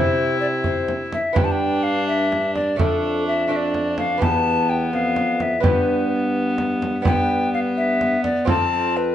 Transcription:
Already playing: C3 C4 E4 G4 C5
0.41 D5
0.64 C5, frame drum
0.88 frame drum
1.13 E5, frame drum
1.33 G2 B3 D4 G4, frame drum
1.38 G5
1.45 A5
1.52 G5
1.83 F5
2.08 E5
2.32 frame drum
2.55 D5, frame drum
2.76 F2 A3 D4 A4, frame drum
3.27 E5
3.48 A3 D4 A4
3.52 E5
3.56 D5
3.74 frame drum
3.98 F5, frame drum
4.18 E2 E3 B3 G4
4.22 E2 B3 A5, frame drum
4.69 G5
4.93 F2 F5
5.16 frame drum
5.40 E5, frame drum
5.60 G2 B3 D4 G4, frame drum
5.65 B4
6.58 frame drum
6.82 frame drum
7.02 B3 D4 G4, frame drum
7.07 B3 G5
7.54 F5
7.77 E5
8.01 frame drum
8.24 D5, frame drum
8.45 F2 C4 F4 A4, frame drum
8.49 F2 A5
8.97 B4

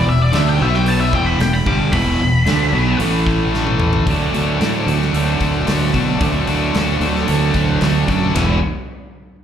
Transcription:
0.07 E1 E2 B2 E5
0.22 D5
0.32 D2 D3 A3 D4 E5, snare, open hi-hat
0.49 G5
0.59 B1 B2 F#3 B3 E5
0.74 G5, snare
0.86 A5, open hi-hat
1.01 E5
1.13 E1 E2 B2 E3 G5, kick
1.26 B5
1.39 E1 E2 B2 G5, snare, open hi-hat
1.53 B5
1.66 G1 G2 D3 G3 D6, kick
1.92 E1 E2 B2 E3 B5, kick, open hi-hat
2.20 E1 E2 B2
2.46 D2 D3 A3 D4, snare, open hi-hat
2.73 B1 B2 F#3 B3
2.99 A1 A2 E3 A3, open hi-hat
3.27 kick, snare
3.54 snare
3.67 high tom
3.80 mid tom
3.93 floor tom
4.06 D2 D3 F#3 A3 D4 F#4, kick, open hi-hat
4.34 D2 A3 D4 F#4, open hi-hat
4.59 A2 D3 A3 D4 F#4, snare, open hi-hat
4.86 D2 A3 D4 F#4, open hi-hat
5.02 snare
5.13 D2 D3 F#3 A3, open hi-hat
5.17 D4
5.40 D2, kick, snare, open hi-hat
5.66 D2 D3 A3 D4 F#4, snare, open hi-hat
5.92 B2 A3 D4 F#4, kick, open hi-hat
6.19 D2 D3 F#3 A3 D4 F#4, kick, open hi-hat
6.47 D2 A3 D4 F#4, open hi-hat
6.74 D2 D3 A3 D4 F#4, snare, open hi-hat
7.01 D2 A3 D4 F#4, open hi-hat
7.16 snare
7.26 D2 D3 F#3 A3 D4, open hi-hat
7.54 D2, kick, snare, open hi-hat
7.81 D2 D3 A3 D4 F#4, snare, open hi-hat
8.08 F#2 A3 D4 F#4, kick, open hi-hat
8.35 E1 E2 B2 E3 G#3 B3 E4, snare, floor tom, ride bell

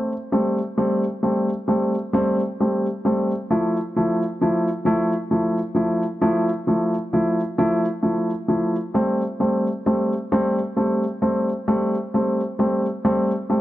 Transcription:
Already playing: A3 C4
0.32 G3 A3 C4
0.78 G3 A3 C4
1.23 G3 A3 C4
1.68 G3 A3 C4
2.13 G3 A3 C4
2.60 G3 A3 C4
3.05 G3 A3 C4
3.50 F3 A3 E4
3.96 F3 A3 E4
4.41 F3 A3 E4
4.85 F3 A3 E4
5.31 F3 A3 E4
5.75 F3 A3 E4
6.21 F3 A3 E4
6.67 F3 A3 E4
7.13 F3 A3 E4
7.58 F3 A3 E4
8.03 F3 A3 E4
8.48 F3 A3 E4
8.94 G3 A3 C4
9.40 G3 A3 C4
9.86 G3 A3 C4
10.32 G3 A3 C4
10.76 G3 A3 C4
11.22 G3 A3 C4
11.68 G3 A3 C4
12.14 G3 A3 C4
12.59 G3 A3 C4
13.05 G3 A3 C4
13.50 G3 A3 C4

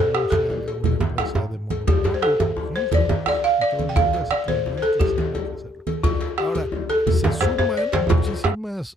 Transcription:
Already playing: A4
0.15 G4, bombo rim
0.30 A4, cowbell, djembe tone, high conga
0.50 djembe tone
0.68 cowbell
0.84 bombo rim, bombo low, cowbell, high conga, low conga, djembe bass
1.00 bombo rim, djembe slap, djembe tone, high conga
1.18 bombo rim, cowbell, djembe slap, djembe tone
1.35 djembe tone, high conga
1.54 high conga
1.70 bombo rim, cowbell, high conga
1.87 G4, bombo low, cowbell, djembe tone, djembe bass, low conga
2.04 cowbell, djembe slap, djembe tone
2.14 C5
2.22 A4, bombo rim, djembe slap
2.39 cowbell, djembe slap, djembe tone, high conga
2.56 djembe slap, djembe tone
2.75 C5, high conga
2.92 D5, bombo low, cowbell, djembe bass, low conga
3.09 djembe slap, djembe tone, high conga
3.26 D5, bombo rim, cowbell, djembe tone
3.44 F5
3.62 D5
3.79 cowbell, high conga
3.89 G5
3.96 F5, bombo low, cowbell, djembe tone, djembe bass, low conga
4.13 cowbell, djembe slap
4.31 D5, bombo rim, djembe slap
4.48 C5, cowbell, djembe slap, high conga
4.66 djembe slap, djembe tone
4.78 C5
4.82 A4, cowbell, high conga
5.00 G4, bombo low, cowbell, djembe bass, low conga
5.18 djembe slap, high conga
5.35 cowbell, djembe tone
5.87 cowbell, high conga
6.03 F4, bombo low, cowbell, djembe tone, djembe bass, low conga
6.21 cowbell, djembe slap
6.38 G4, bombo rim, djembe slap
6.55 cowbell, djembe slap, high conga
6.72 djembe slap, djembe tone
6.89 A4, cowbell, high conga
7.06 bombo low, cowbell, djembe bass, low conga
7.24 djembe slap, djembe tone, high conga
7.41 C5, bombo rim, cowbell, djembe tone
7.59 C5, djembe tone
7.77 D5
7.92 C5, cowbell, djembe slap, high conga
8.09 F4, bombo low, cowbell, djembe tone, djembe bass, low conga
8.27 cowbell, djembe slap
8.44 bombo rim, djembe tone

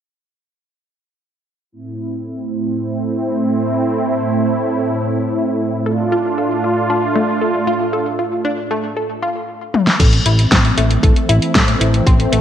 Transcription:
1.72 A2 A3 C4 E4
5.86 A3 D4 F4 A4
6.12 F4
6.38 A4
6.64 F4
6.90 D4
7.16 A3
7.41 A4
7.67 F4
7.93 A4
8.19 F4
8.45 D4
8.71 A3
8.97 A4
9.22 F4
9.74 high tom
9.87 snare
10.00 A1 E3 A3 C4 A4, kick, closed hi-hat, crash
10.13 closed hi-hat
10.26 A1 E4, closed hi-hat
10.39 closed hi-hat
10.51 A1 C4, kick, snare, closed hi-hat
10.65 closed hi-hat
10.77 A1 A3, closed hi-hat
10.91 closed hi-hat
11.03 A1 A4, kick, closed hi-hat
11.16 closed hi-hat
11.29 A1 E4, closed hi-hat
11.42 closed hi-hat
11.55 A2 A4, kick, snare, closed hi-hat
11.68 closed hi-hat
11.81 A1 E4, closed hi-hat
11.94 closed hi-hat
12.06 A1 C4, kick, closed hi-hat
12.20 closed hi-hat
12.32 A1 A3, closed hi-hat

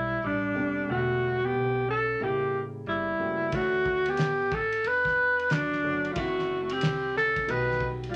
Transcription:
Already playing: B1 G3 E4
0.22 A1 G3 D4
0.54 F1 C3 G3 A3 B3 D4
0.88 E1 D3 G3 A3 B3 F#4 F#5
1.44 B3 G4
1.54 B1
1.89 C#4 A4
2.20 A1 C#3 G3 A#3 E4 G4 A4
2.86 G1 G3 E4
3.19 F#1 C#3 G3 A3 A#3 F#4
3.52 D2 D3 E3 A3 C#4 E4 F#4, kick, ride
3.86 kick
4.06 B3, ride
4.10 G4
4.17 A1, snare, hi-hat pedal, ride
4.52 C#4 A4, kick
4.72 ride
4.84 E2 D4 B4, ride
5.05 kick, snare
5.39 ride
5.50 D2 F#3 D4, snare, hi-hat pedal, ride
5.73 snare
5.83 G1 D3 F#3 A3 C#4 F#4
6.05 ride
6.12 E3 G3 F4
6.16 F#1 A3 C4 E4 F#4, kick, ride
6.39 snare
6.62 A3 F#4
6.69 C4 G4, ride
6.81 C2, snare, hi-hat pedal, ride
7.16 C#4 A4, snare
7.36 kick, ride
7.47 B1 D#3 G3 A3 B3 D#4 F#4 B4, ride
7.71 snare
7.80 kick
8.04 ride
8.09 G3 F4

